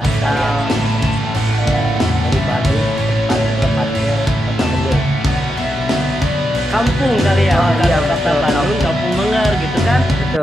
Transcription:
0.04 A1 A2 E3 A3 C#4 E4, kick, crash
0.37 A1 A2 E3 A3 A5, crash
0.69 A1 A2 E3 A3, snare, crash
1.02 A2 E3 A3 A5, kick, crash
1.35 A1 A2 E3 A3 F#5, crash
1.67 A1 A2 E3 A3, kick, crash
2.00 E1 A2 E3 A3, snare, crash
2.32 G2 A2 E3 A3 E5, kick, crash
2.65 A1 A2 E3 A3 C#4 E4 C#5, kick, crash
2.97 A1 A2 E3 A3 C#5, crash
3.30 A1 A2 E3 A3, snare, crash
3.62 A2 E3 A3, kick, crash
3.94 A1 A2 E3 A3, crash
4.27 A1 A2 E3 A3, kick, crash
4.59 E1 A2 E3 A3 A5, snare, crash
4.91 C#2 A2 E3 A3 F#5, kick, crash
5.24 B1 B2 F#3 B3 D4 F#4, kick, crash
5.57 B1 B2 F#3 B3 E5, crash
5.89 B1 B2 F#3 B3, snare, crash
6.21 B2 F#3 B3 D5, kick, crash
6.55 B1 B2 F#3 B3 B4, crash
6.87 B1 B2 F#3 B3, kick, crash
7.18 F#1 B2 F#3 B3, snare, crash
7.51 A2 B2 F#3 B3, kick, crash
7.83 B1 B2 F#3 B3 D4 F#4 D5, kick, crash
8.16 B1 B2 F#3 B3, crash
8.47 B1 B2 F#3 B3, snare, crash
8.80 B2 F#3 B3 E5, kick, crash
9.12 B1 B2 F#3 B3 F#5, crash
9.44 B1 B2 F#3 B3, kick, crash
9.77 F#1 B2 F#3 B3 E5, snare, crash
10.10 B1 B2 F#3 B3, kick, crash

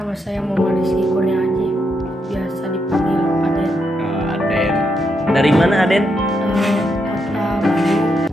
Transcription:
0.57 F#3 C4 A4
0.87 F#4
1.16 C4
1.46 A4
1.75 C4
2.05 F#4
2.34 C4
2.64 F#4
2.92 E3 D4 G4
3.23 E4
3.52 D4
3.81 B4
4.11 G3
4.40 E4 D5
4.56 E5
4.69 D4 G5
4.99 E4
5.27 A2 G3 C4 A4
5.58 E4
5.87 C4
6.17 C5
6.46 G3
6.76 E4
7.05 C4
7.34 E4
7.63 E3 D4 G4
7.93 E4
8.23 D4

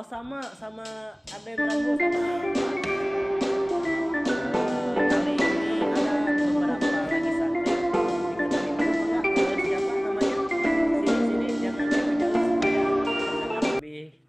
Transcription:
0.42 closed hi-hat
0.85 closed hi-hat
1.27 closed hi-hat
1.58 D4
1.70 closed hi-hat
2.00 F4
2.12 G1, kick, open hi-hat
2.43 G4
2.55 snare, closed hi-hat
2.77 F#4
2.83 G1 G4, kick, ride
2.98 B1
3.41 snare, closed hi-hat
3.69 F4, open hi-hat
3.83 D2 E4, kick, open hi-hat
4.14 D4
4.25 snare, closed hi-hat
4.29 B3
4.54 D2 G3 B3 F4 A4, snare, open hi-hat
4.68 B1, kick, open hi-hat
4.96 G3 B3 D4 F4 A4
5.10 snare, closed hi-hat
5.38 B1 E4, snare, ride
5.52 G1
5.81 G3 B3 D4 F4 A4
5.95 snare, closed hi-hat
6.27 D4
6.38 B1, kick, open hi-hat
6.68 B3
6.81 D4, snare, closed hi-hat
7.09 E4, open hi-hat
7.23 G1, kick, open hi-hat
7.55 F4
7.66 snare, closed hi-hat
7.93 G1 G3 B3 F4 A4, open hi-hat
8.08 B1, kick, open hi-hat
8.39 D4
8.51 snare, closed hi-hat
8.79 A#3 D4 E4, open hi-hat
8.93 C2, kick, open hi-hat
9.24 G4
9.36 snare, closed hi-hat
9.58 F#4
9.64 G4, kick, open hi-hat
9.78 G1, kick, open hi-hat
10.21 snare, closed hi-hat
10.49 F4, open hi-hat
10.63 C2 A#3 D4 E4, kick, open hi-hat
10.94 D4
11.06 A#3, snare, closed hi-hat
11.49 G1, kick, open hi-hat
11.80 D4
11.91 snare, closed hi-hat
12.19 G1 F4, open hi-hat
12.34 C2 A#3 D4 E4, kick, open hi-hat
12.62 G4, kick, ride
13.05 A#4, open hi-hat
13.19 G1 A#4, kick, open hi-hat
13.50 A4
13.62 G4, snare, closed hi-hat

